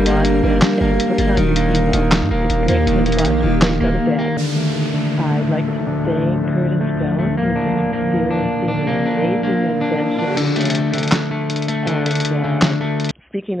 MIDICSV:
0, 0, Header, 1, 7, 480
1, 0, Start_track
1, 0, Tempo, 375000
1, 1757, Time_signature, 4, 2, 24, 8
1, 16782, End_track
2, 0, Start_track
2, 0, Title_t, "Clean electric guitar"
2, 0, Program_c, 0, 27
2, 0, Note_on_c, 0, 55, 102
2, 79, Note_on_c, 0, 58, 81
2, 542, Note_off_c, 0, 55, 0
2, 558, Note_on_c, 0, 55, 75
2, 1025, Note_off_c, 0, 58, 0
2, 1040, Note_on_c, 0, 58, 78
2, 1509, Note_off_c, 0, 58, 0
2, 1524, Note_on_c, 0, 58, 85
2, 1752, Note_off_c, 0, 55, 0
2, 1757, Note_on_c, 0, 51, 95
2, 1761, Note_off_c, 0, 58, 0
2, 1995, Note_on_c, 0, 58, 82
2, 2462, Note_off_c, 0, 51, 0
2, 2477, Note_on_c, 0, 51, 83
2, 2943, Note_off_c, 0, 58, 0
2, 2959, Note_on_c, 0, 58, 86
2, 3420, Note_off_c, 0, 58, 0
2, 3436, Note_on_c, 0, 58, 85
2, 3658, Note_off_c, 0, 51, 0
2, 3674, Note_on_c, 0, 51, 98
2, 3896, Note_off_c, 0, 58, 0
2, 3912, Note_on_c, 0, 58, 77
2, 4376, Note_off_c, 0, 51, 0
2, 4391, Note_on_c, 0, 51, 74
2, 4859, Note_off_c, 0, 58, 0
2, 4874, Note_on_c, 0, 58, 75
2, 5343, Note_off_c, 0, 58, 0
2, 5359, Note_on_c, 0, 58, 85
2, 5587, Note_off_c, 0, 51, 0
2, 5592, Note_on_c, 0, 50, 89
2, 5598, Note_off_c, 0, 58, 0
2, 5838, Note_on_c, 0, 57, 74
2, 6298, Note_off_c, 0, 50, 0
2, 6314, Note_on_c, 0, 50, 77
2, 6782, Note_off_c, 0, 57, 0
2, 6798, Note_on_c, 0, 57, 75
2, 7257, Note_off_c, 0, 57, 0
2, 7273, Note_on_c, 0, 57, 78
2, 7499, Note_off_c, 0, 50, 0
2, 7514, Note_on_c, 0, 50, 95
2, 7743, Note_off_c, 0, 57, 0
2, 7759, Note_on_c, 0, 57, 74
2, 8231, Note_off_c, 0, 50, 0
2, 8247, Note_on_c, 0, 50, 74
2, 8699, Note_off_c, 0, 57, 0
2, 8714, Note_on_c, 0, 57, 78
2, 9183, Note_off_c, 0, 57, 0
2, 9198, Note_on_c, 0, 57, 82
2, 9435, Note_off_c, 0, 57, 0
2, 9440, Note_on_c, 0, 58, 95
2, 9442, Note_off_c, 0, 50, 0
2, 9673, Note_on_c, 0, 62, 73
2, 10136, Note_off_c, 0, 58, 0
2, 10151, Note_on_c, 0, 58, 77
2, 10617, Note_off_c, 0, 62, 0
2, 10632, Note_on_c, 0, 62, 81
2, 11098, Note_off_c, 0, 62, 0
2, 11113, Note_on_c, 0, 62, 82
2, 11339, Note_off_c, 0, 58, 0
2, 11355, Note_on_c, 0, 58, 93
2, 11576, Note_off_c, 0, 62, 0
2, 11592, Note_on_c, 0, 62, 74
2, 12059, Note_off_c, 0, 58, 0
2, 12075, Note_on_c, 0, 58, 76
2, 12544, Note_off_c, 0, 62, 0
2, 12560, Note_on_c, 0, 62, 72
2, 13022, Note_off_c, 0, 62, 0
2, 13037, Note_on_c, 0, 62, 82
2, 13273, Note_on_c, 0, 50, 93
2, 13276, Note_off_c, 0, 58, 0
2, 13277, Note_off_c, 0, 62, 0
2, 13519, Note_on_c, 0, 57, 78
2, 13979, Note_off_c, 0, 50, 0
2, 13994, Note_on_c, 0, 50, 79
2, 14463, Note_off_c, 0, 57, 0
2, 14478, Note_on_c, 0, 57, 77
2, 14938, Note_off_c, 0, 57, 0
2, 14953, Note_on_c, 0, 57, 79
2, 15179, Note_off_c, 0, 50, 0
2, 15195, Note_on_c, 0, 50, 100
2, 15423, Note_off_c, 0, 57, 0
2, 15439, Note_on_c, 0, 57, 79
2, 15911, Note_off_c, 0, 50, 0
2, 15926, Note_on_c, 0, 50, 77
2, 16379, Note_off_c, 0, 57, 0
2, 16395, Note_on_c, 0, 57, 81
2, 16782, Note_off_c, 0, 50, 0
2, 16782, Note_off_c, 0, 57, 0
2, 16782, End_track
3, 0, Start_track
3, 0, Title_t, "Ambient pad"
3, 0, Program_c, 1, 92
3, 0, Note_on_c, 1, 55, 86
3, 0, Note_on_c, 1, 62, 79
3, 0, Note_on_c, 1, 70, 100
3, 1718, Note_off_c, 1, 70, 0
3, 1719, Note_off_c, 1, 55, 0
3, 1719, Note_off_c, 1, 62, 0
3, 1758, Note_on_c, 1, 51, 90
3, 1758, Note_on_c, 1, 58, 81
3, 1758, Note_on_c, 1, 67, 97
3, 5559, Note_off_c, 1, 51, 0
3, 5559, Note_off_c, 1, 58, 0
3, 5559, Note_off_c, 1, 67, 0
3, 5596, Note_on_c, 1, 38, 84
3, 5597, Note_on_c, 1, 45, 78
3, 5597, Note_on_c, 1, 53, 96
3, 9398, Note_off_c, 1, 38, 0
3, 9399, Note_off_c, 1, 45, 0
3, 9438, Note_on_c, 1, 46, 86
3, 9438, Note_on_c, 1, 62, 94
3, 13226, Note_off_c, 1, 53, 0
3, 13239, Note_off_c, 1, 46, 0
3, 13239, Note_off_c, 1, 62, 0
3, 16782, End_track
4, 0, Start_track
4, 0, Title_t, "808-style bass"
4, 0, Program_c, 2, 38
4, 0, Note_on_c, 2, 31, 114
4, 528, Note_off_c, 2, 31, 0
4, 556, Note_on_c, 2, 31, 103
4, 787, Note_off_c, 2, 31, 0
4, 1036, Note_on_c, 2, 31, 102
4, 1267, Note_off_c, 2, 31, 0
4, 1517, Note_on_c, 2, 31, 103
4, 1747, Note_off_c, 2, 31, 0
4, 1757, Note_on_c, 2, 27, 113
4, 2448, Note_off_c, 2, 27, 0
4, 2477, Note_on_c, 2, 27, 107
4, 2837, Note_on_c, 2, 43, 100
4, 2857, Note_off_c, 2, 27, 0
4, 2951, Note_off_c, 2, 43, 0
4, 2957, Note_on_c, 2, 27, 101
4, 3187, Note_off_c, 2, 27, 0
4, 3197, Note_on_c, 2, 27, 108
4, 3427, Note_off_c, 2, 27, 0
4, 3437, Note_on_c, 2, 39, 102
4, 3667, Note_off_c, 2, 39, 0
4, 3676, Note_on_c, 2, 27, 106
4, 4157, Note_on_c, 2, 34, 98
4, 4176, Note_off_c, 2, 27, 0
4, 4385, Note_off_c, 2, 34, 0
4, 4397, Note_on_c, 2, 27, 106
4, 4858, Note_off_c, 2, 27, 0
4, 4877, Note_on_c, 2, 27, 99
4, 5107, Note_off_c, 2, 27, 0
4, 16782, End_track
5, 0, Start_track
5, 0, Title_t, "Downlifter"
5, 0, Program_c, 3, 103
5, 5596, Note_on_c, 3, 60, 81
5, 9437, Note_off_c, 3, 60, 0
5, 16782, End_track
6, 0, Start_track
6, 0, Title_t, "Riser"
6, 0, Program_c, 4, 103
6, 11357, Note_on_c, 4, 60, 80
6, 13277, Note_off_c, 4, 60, 0
6, 16782, End_track
7, 0, Start_track
7, 0, Title_t, "Drums"
7, 76, Note_on_c, 9, 42, 86
7, 204, Note_off_c, 9, 42, 0
7, 316, Note_on_c, 9, 42, 83
7, 444, Note_off_c, 9, 42, 0
7, 787, Note_on_c, 9, 39, 89
7, 796, Note_on_c, 9, 38, 112
7, 796, Note_on_c, 9, 42, 90
7, 915, Note_off_c, 9, 39, 0
7, 924, Note_off_c, 9, 38, 0
7, 924, Note_off_c, 9, 42, 0
7, 1277, Note_on_c, 9, 42, 85
7, 1405, Note_off_c, 9, 42, 0
7, 1515, Note_on_c, 9, 42, 77
7, 1643, Note_off_c, 9, 42, 0
7, 1757, Note_on_c, 9, 42, 66
7, 1885, Note_off_c, 9, 42, 0
7, 1997, Note_on_c, 9, 42, 89
7, 2125, Note_off_c, 9, 42, 0
7, 2237, Note_on_c, 9, 42, 83
7, 2365, Note_off_c, 9, 42, 0
7, 2475, Note_on_c, 9, 42, 85
7, 2603, Note_off_c, 9, 42, 0
7, 2708, Note_on_c, 9, 39, 92
7, 2716, Note_on_c, 9, 42, 89
7, 2717, Note_on_c, 9, 38, 108
7, 2836, Note_off_c, 9, 39, 0
7, 2844, Note_off_c, 9, 42, 0
7, 2845, Note_off_c, 9, 38, 0
7, 3197, Note_on_c, 9, 42, 84
7, 3325, Note_off_c, 9, 42, 0
7, 3435, Note_on_c, 9, 42, 77
7, 3563, Note_off_c, 9, 42, 0
7, 3676, Note_on_c, 9, 42, 69
7, 3804, Note_off_c, 9, 42, 0
7, 3917, Note_on_c, 9, 42, 55
7, 3997, Note_off_c, 9, 42, 0
7, 3997, Note_on_c, 9, 42, 72
7, 4077, Note_off_c, 9, 42, 0
7, 4077, Note_on_c, 9, 42, 86
7, 4157, Note_off_c, 9, 42, 0
7, 4157, Note_on_c, 9, 42, 83
7, 4285, Note_off_c, 9, 42, 0
7, 4628, Note_on_c, 9, 39, 90
7, 4636, Note_on_c, 9, 38, 112
7, 4636, Note_on_c, 9, 42, 88
7, 4756, Note_off_c, 9, 39, 0
7, 4764, Note_off_c, 9, 38, 0
7, 4764, Note_off_c, 9, 42, 0
7, 13277, Note_on_c, 9, 42, 67
7, 13277, Note_on_c, 9, 49, 98
7, 13405, Note_off_c, 9, 42, 0
7, 13405, Note_off_c, 9, 49, 0
7, 13517, Note_on_c, 9, 42, 52
7, 13577, Note_off_c, 9, 42, 0
7, 13577, Note_on_c, 9, 42, 66
7, 13637, Note_off_c, 9, 42, 0
7, 13637, Note_on_c, 9, 42, 73
7, 13697, Note_off_c, 9, 42, 0
7, 13697, Note_on_c, 9, 42, 87
7, 13757, Note_off_c, 9, 42, 0
7, 13757, Note_on_c, 9, 42, 81
7, 13885, Note_off_c, 9, 42, 0
7, 13997, Note_on_c, 9, 42, 68
7, 14057, Note_off_c, 9, 42, 0
7, 14057, Note_on_c, 9, 42, 69
7, 14118, Note_off_c, 9, 42, 0
7, 14118, Note_on_c, 9, 42, 66
7, 14178, Note_off_c, 9, 42, 0
7, 14178, Note_on_c, 9, 42, 66
7, 14228, Note_on_c, 9, 39, 88
7, 14237, Note_off_c, 9, 42, 0
7, 14237, Note_on_c, 9, 38, 104
7, 14237, Note_on_c, 9, 42, 90
7, 14356, Note_off_c, 9, 39, 0
7, 14365, Note_off_c, 9, 38, 0
7, 14365, Note_off_c, 9, 42, 0
7, 14717, Note_on_c, 9, 42, 84
7, 14797, Note_off_c, 9, 42, 0
7, 14797, Note_on_c, 9, 42, 67
7, 14877, Note_off_c, 9, 42, 0
7, 14877, Note_on_c, 9, 42, 51
7, 14956, Note_off_c, 9, 42, 0
7, 14956, Note_on_c, 9, 42, 73
7, 15084, Note_off_c, 9, 42, 0
7, 15197, Note_on_c, 9, 42, 65
7, 15325, Note_off_c, 9, 42, 0
7, 15437, Note_on_c, 9, 46, 94
7, 15438, Note_on_c, 9, 42, 53
7, 15498, Note_off_c, 9, 42, 0
7, 15498, Note_on_c, 9, 42, 65
7, 15557, Note_off_c, 9, 42, 0
7, 15557, Note_on_c, 9, 42, 73
7, 15565, Note_off_c, 9, 46, 0
7, 15618, Note_off_c, 9, 42, 0
7, 15618, Note_on_c, 9, 42, 83
7, 15678, Note_off_c, 9, 42, 0
7, 15678, Note_on_c, 9, 42, 85
7, 15806, Note_off_c, 9, 42, 0
7, 16148, Note_on_c, 9, 39, 88
7, 16157, Note_on_c, 9, 38, 108
7, 16157, Note_on_c, 9, 42, 85
7, 16276, Note_off_c, 9, 39, 0
7, 16285, Note_off_c, 9, 38, 0
7, 16285, Note_off_c, 9, 42, 0
7, 16637, Note_on_c, 9, 42, 53
7, 16697, Note_off_c, 9, 42, 0
7, 16697, Note_on_c, 9, 42, 63
7, 16782, Note_off_c, 9, 42, 0
7, 16782, End_track
0, 0, End_of_file